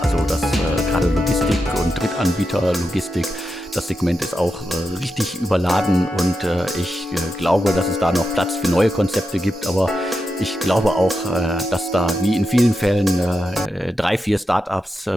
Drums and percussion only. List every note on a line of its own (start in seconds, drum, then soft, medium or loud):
0.04 kick loud
0.04 closed hi-hat loud
0.04 tambourine soft
0.04 shaker soft
0.18 kick medium
0.18 closed hi-hat soft
0.18 tambourine soft
0.28 open hi-hat loud
0.28 tambourine medium
0.28 shaker medium
0.43 closed hi-hat soft
0.43 shaker soft
0.53 kick loud
0.53 snare loud
0.53 closed hi-hat loud
0.53 tambourine soft
0.53 shaker soft
0.66 closed hi-hat soft
0.66 tambourine soft
0.78 open hi-hat loud
0.78 tambourine medium
0.78 shaker medium
0.92 closed hi-hat soft
0.92 tambourine soft
0.92 shaker soft
1.02 kick loud
1.02 closed hi-hat loud
1.02 tambourine soft
1.02 shaker soft
1.16 closed hi-hat soft
1.16 tambourine soft
1.27 open hi-hat loud
1.27 tambourine medium
1.27 shaker medium
1.41 snare soft
1.41 closed hi-hat soft
1.41 tambourine soft
1.41 shaker soft
1.51 kick loud
1.51 snare loud
1.51 closed hi-hat loud
1.51 tambourine soft
1.51 shaker soft
1.66 closed hi-hat soft
1.66 tambourine soft
1.76 open hi-hat loud
1.76 tambourine medium
1.76 shaker medium
1.90 closed hi-hat soft
1.90 tambourine soft
1.90 shaker soft
2.01 tambourine medium
2.01 crash medium
2.01 shaker soft
2.25 cross-stick medium
2.25 open hi-hat loud
2.25 tambourine medium
2.25 shaker medium
2.39 tambourine soft
2.39 shaker soft
2.50 tambourine soft
2.50 shaker soft
2.65 tambourine soft
2.74 cross-stick medium
2.74 open hi-hat loud
2.74 tambourine medium
2.74 shaker medium
2.89 tambourine soft
2.89 shaker soft
2.98 tambourine soft
2.98 shaker soft
3.13 tambourine soft
3.23 cross-stick medium
3.23 open hi-hat loud
3.23 tambourine medium
3.23 shaker medium
3.38 tambourine soft
3.38 shaker soft
3.48 tambourine soft
3.48 shaker soft
3.62 tambourine soft
3.72 open hi-hat medium
3.72 tambourine medium
3.72 shaker medium
3.87 tambourine soft
3.87 shaker soft
3.97 tambourine soft
3.97 shaker soft
4.12 tambourine soft
4.22 cross-stick medium
4.22 open hi-hat loud
4.22 tambourine medium
4.22 shaker medium
4.36 tambourine soft
4.36 shaker soft
4.46 tambourine soft
4.46 shaker soft
4.61 tambourine soft
4.71 cross-stick medium
4.71 open hi-hat loud
4.71 tambourine medium
4.71 shaker medium
4.85 tambourine soft
4.85 shaker soft
4.96 tambourine soft
4.96 shaker soft
5.10 tambourine soft
5.20 cross-stick medium
5.20 open hi-hat loud
5.20 tambourine medium
5.20 shaker medium
5.34 tambourine soft
5.34 shaker soft
5.45 tambourine soft
5.45 shaker soft
5.60 tambourine soft
5.69 open hi-hat medium
5.69 tambourine medium
5.69 shaker medium
5.84 tambourine soft
5.84 shaker soft
5.94 tambourine soft
5.94 shaker soft
6.19 cross-stick medium
6.19 open hi-hat loud
6.19 tambourine medium
6.19 shaker medium
6.32 tambourine soft
6.32 shaker soft
6.43 tambourine soft
6.43 shaker soft
6.58 tambourine soft
6.68 cross-stick medium
6.68 open hi-hat loud
6.68 tambourine medium
6.68 shaker medium
6.81 tambourine soft
6.81 shaker soft
6.92 tambourine medium
6.92 shaker soft
7.07 tambourine soft
7.16 cross-stick medium
7.16 open hi-hat loud
7.16 tambourine medium
7.16 shaker medium
7.30 tambourine soft
7.30 shaker soft
7.42 tambourine medium
7.42 shaker soft
7.56 tambourine soft
7.66 open hi-hat loud
7.66 tambourine medium
7.66 shaker medium
7.80 tambourine soft
7.80 shaker soft
7.91 tambourine medium
7.91 shaker soft
8.05 tambourine soft
8.15 cross-stick medium
8.15 open hi-hat loud
8.15 tambourine medium
8.15 shaker medium
8.29 tambourine soft
8.29 shaker soft
8.40 tambourine soft
8.40 shaker soft
8.54 tambourine soft
8.64 cross-stick medium
8.64 open hi-hat loud
8.64 tambourine medium
8.64 shaker medium
8.79 tambourine soft
8.79 shaker soft
8.89 tambourine soft
8.89 shaker soft
9.04 tambourine soft
9.14 cross-stick medium
9.14 open hi-hat loud
9.14 tambourine medium
9.14 shaker medium
9.28 tambourine soft
9.28 shaker soft
9.38 tambourine medium
9.38 shaker soft
9.52 tambourine soft
9.63 open hi-hat loud
9.63 tambourine medium
9.63 shaker medium
9.77 tambourine soft
9.77 shaker soft
9.88 tambourine soft
9.88 shaker soft
10.12 cross-stick medium
10.12 open hi-hat loud
10.12 tambourine medium
10.12 shaker medium
10.26 tambourine soft
10.26 shaker soft
10.37 tambourine soft
10.37 shaker soft
10.51 tambourine soft
10.61 cross-stick medium
10.61 open hi-hat loud
10.61 tambourine medium
10.61 shaker medium
10.75 tambourine soft
10.75 shaker soft
10.86 tambourine soft
10.86 shaker soft
11.00 tambourine soft
11.09 cross-stick medium
11.09 open hi-hat loud
11.09 tambourine medium
11.09 shaker medium
11.24 tambourine soft
11.24 shaker soft
11.35 tambourine soft
11.35 shaker soft
11.49 tambourine soft
11.59 open hi-hat medium
11.59 tambourine medium
11.59 shaker medium
11.74 tambourine soft
11.74 shaker soft
11.84 tambourine soft
11.84 shaker soft
11.98 tambourine soft
12.08 cross-stick medium
12.08 open hi-hat loud
12.08 tambourine medium
12.08 shaker medium
12.23 tambourine soft
12.23 shaker soft
12.34 tambourine soft
12.34 shaker soft
12.48 tambourine soft
12.58 cross-stick medium
12.58 open hi-hat loud
12.58 tambourine medium
12.58 shaker medium
12.72 tambourine soft
12.72 shaker soft
12.82 tambourine soft
12.82 shaker soft
12.97 tambourine soft
13.07 cross-stick medium
13.07 open hi-hat loud
13.07 tambourine medium
13.07 shaker medium
13.21 tambourine soft
13.21 shaker soft
13.32 tambourine soft
13.32 shaker soft
13.46 tambourine soft
13.56 open hi-hat medium
13.56 tambourine medium
13.56 shaker medium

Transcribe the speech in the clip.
Also das äh, gerade Logistik und Drittanbieter Logistik, das Segment ist auch äh, richtig überladen und äh, ich äh, glaube, dass es da noch Platz für neue Konzepte gibt. Aber ich glaube auch, äh, dass da wie in vielen Fällen äh, drei, vier Startups äh,